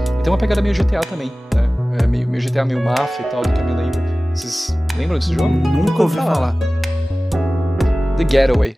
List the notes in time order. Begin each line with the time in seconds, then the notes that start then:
Already playing: B1 B2 B3 C#4 A4 D#5 B5
0.06 closed hi-hat
0.55 closed hi-hat
0.80 B1, kick
1.02 finger snap, closed hi-hat
1.52 B1, kick, closed hi-hat
1.78 B2
1.99 kick, closed hi-hat
2.48 closed hi-hat
2.75 C#5
2.97 A4 F#5, finger snap, closed hi-hat
3.24 F#4 D#5
3.42 E2 C#4 E4 F#4, kick, closed hi-hat
3.47 G#4 E5
3.93 E2, closed hi-hat
4.42 closed hi-hat
4.69 D#2
4.89 finger snap, closed hi-hat
5.39 E2 F#4, closed hi-hat
5.65 G#4
5.87 E3 B4, closed hi-hat
6.13 E5
6.35 E2 D#5, closed hi-hat
6.61 C#5
6.84 finger snap, closed hi-hat
7.10 F#2
7.32 F2 E3 C#4 F#4 G#4 E5, closed hi-hat
7.78 F#1 F#3 C#4 G#4, kick, closed hi-hat
7.83 A4 E5
8.29 closed hi-hat
8.54 G#1, kick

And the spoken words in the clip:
E tem uma pegada meio GTA também, né? É meio, meio, GTA, meio máfia e tal, do que eu me lembro. Vocês lembram desse jogo? Nunca ouvi falar. falar. The Getaway.